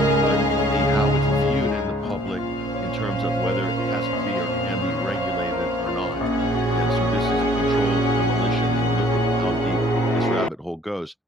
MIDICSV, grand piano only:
0, 0, Header, 1, 2, 480
1, 0, Start_track
1, 0, Key_signature, -5, "minor"
1, 0, Tempo, 730816
1, 1342, Time_signature, 3, 2, 24, 8
1, 1808, Tempo, 692042
1, 5168, Tempo, 738007
1, 7046, End_track
2, 0, Start_track
2, 0, Title_t, "Grand piano"
2, 0, Program_c, 0, 0
2, 0, Note_on_c, 0, 37, 46
2, 32, Control_c, 0, 64, 127
2, 132, Note_on_c, 0, 63, 36
2, 379, Note_on_c, 0, 68, 35
2, 382, Note_on_c, 0, 73, 37
2, 523, Note_off_c, 0, 63, 0
2, 597, Note_off_c, 0, 68, 0
2, 598, Note_off_c, 0, 73, 0
2, 615, Note_on_c, 0, 44, 35
2, 859, Note_on_c, 0, 68, 32
2, 863, Note_on_c, 0, 73, 34
2, 1003, Note_off_c, 0, 44, 0
2, 1078, Note_off_c, 0, 68, 0
2, 1080, Note_off_c, 0, 73, 0
2, 1096, Note_on_c, 0, 63, 36
2, 1317, Note_off_c, 0, 37, 0
2, 1332, Note_on_c, 0, 34, 33
2, 1338, Note_off_c, 0, 63, 0
2, 1354, Control_c, 0, 64, 0
2, 1473, Control_c, 0, 64, 127
2, 1567, Note_on_c, 0, 65, 25
2, 1801, Note_on_c, 0, 61, 33
2, 1950, Note_off_c, 0, 65, 0
2, 2041, Note_on_c, 0, 77, 34
2, 2195, Note_off_c, 0, 61, 0
2, 2290, Note_on_c, 0, 70, 34
2, 2435, Note_off_c, 0, 77, 0
2, 2520, Note_on_c, 0, 65, 33
2, 2675, Note_off_c, 0, 70, 0
2, 2740, Note_off_c, 0, 34, 0
2, 2760, Note_on_c, 0, 34, 43
2, 2785, Control_c, 0, 64, 0
2, 2906, Note_off_c, 0, 65, 0
2, 2913, Control_c, 0, 64, 127
2, 2993, Note_on_c, 0, 41, 35
2, 3241, Note_on_c, 0, 61, 41
2, 3381, Note_off_c, 0, 41, 0
2, 3476, Note_on_c, 0, 77, 44
2, 3625, Note_off_c, 0, 61, 0
2, 3726, Note_on_c, 0, 70, 40
2, 3864, Note_off_c, 0, 77, 0
2, 3966, Note_on_c, 0, 65, 44
2, 4109, Note_off_c, 0, 70, 0
2, 4170, Note_off_c, 0, 34, 0
2, 4202, Note_on_c, 0, 34, 52
2, 4204, Note_off_c, 0, 65, 0
2, 4217, Control_c, 0, 64, 0
2, 4310, Control_c, 0, 64, 127
2, 4440, Note_on_c, 0, 66, 42
2, 4677, Note_on_c, 0, 73, 46
2, 4825, Note_off_c, 0, 66, 0
2, 4925, Note_on_c, 0, 78, 43
2, 5069, Note_off_c, 0, 73, 0
2, 5165, Note_on_c, 0, 68, 37
2, 5311, Note_off_c, 0, 78, 0
2, 5402, Note_on_c, 0, 66, 33
2, 5545, Note_off_c, 0, 68, 0
2, 5617, Note_off_c, 0, 34, 0
2, 5644, Note_on_c, 0, 34, 37
2, 5658, Control_c, 0, 64, 0
2, 5754, Control_c, 0, 64, 127
2, 5787, Note_off_c, 0, 66, 0
2, 5882, Note_on_c, 0, 46, 29
2, 6129, Note_on_c, 0, 73, 33
2, 6269, Note_off_c, 0, 46, 0
2, 6365, Note_on_c, 0, 78, 29
2, 6513, Note_off_c, 0, 73, 0
2, 6613, Note_on_c, 0, 68, 27
2, 6752, Note_off_c, 0, 78, 0
2, 6858, Note_on_c, 0, 66, 28
2, 6997, Note_off_c, 0, 68, 0
2, 7046, Note_off_c, 0, 34, 0
2, 7046, Note_off_c, 0, 66, 0
2, 7046, End_track
0, 0, End_of_file